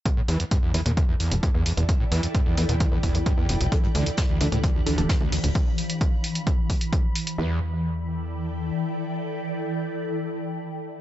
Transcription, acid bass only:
X:1
M:4/4
L:1/16
Q:1/4=131
K:Em
V:1 name="Acid bass" clef=bass
E,, A,, E, E,, G,, E,, E, ^A,, D,, E,, E,, G,, G,, E,, E,, E,,, | E,, A,, E, E,, G,, E,, E, ^A,, D,, E,, E,, G,, G,, E,, E,, E,,, | D,, G,, D, D,, =F,, D,, D, A,, C,, D,, D,, F,, F,, D,, D,, D,,, | z16 |
E,,2 z12 z2 | z16 |]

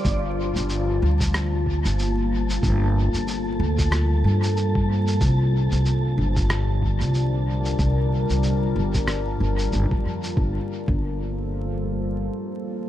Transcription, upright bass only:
X:1
M:4/4
L:1/16
Q:"Swing 16ths" 1/4=93
K:Gm
V:1 name="Upright bass" clef=bass
G,,,3 G,,,3 D,,4- D,, G,,,4- G,,, | G,,,3 G,,,3 D,,4 G,,6 | C,,3 C,,3 G,,,4- G,,, C,,4- C,, | C,,3 C,,3 G,,,4 G,,,2 G,,, G,,, F,,2 |
G,,, z2 G,,,8- G,,, z4 |]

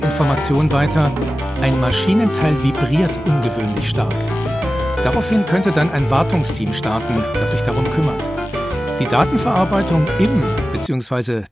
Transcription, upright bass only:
X:1
M:4/4
L:1/8
Q:1/4=176
K:C
V:1 name="Upright bass" clef=bass
D,,3 G,,,3 C,,2- | C,,3 G,,3 B,,,2- | B,,,3 _B,,,3 A,,,2- | A,,,3 C,,3 E,,2- |
E,,3 A,,,3 D,,2- | D,,3 A,,,3 z2 | z3 D,,3 C,,2- | C,,3 A,,,3 D,,2 |]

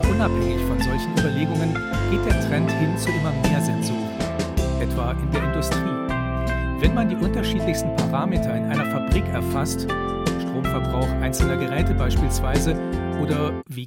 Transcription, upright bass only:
X:1
M:6/8
L:1/16
Q:3/8=53
K:Flyd
V:1 name="Upright bass" clef=bass
F,,,6 A,,,4 G,,,2 | A,,,6 A,,4 E,,2 | C,,8 B,,,4 | A,,, z A,,,6 A,,4 |
F,,,8 C,,4 | F,, z F,,,6 F,,4 |]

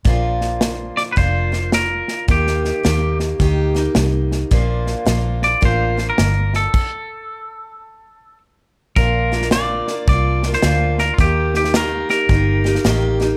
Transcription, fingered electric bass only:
X:1
M:4/4
L:1/8
Q:"Swing" 1/4=108
K:Bb
V:1 name="Fingered electric bass" clef=bass
B,,,4 F,,,4 | E,,2 E,,2 D,,2 C,,2 | B,,,2 B,,,2 A,,,2 G,,,2 | z8 |
B,,,4 C,,2 D,,2 | E,,4 G,,,2 A,,,2 |]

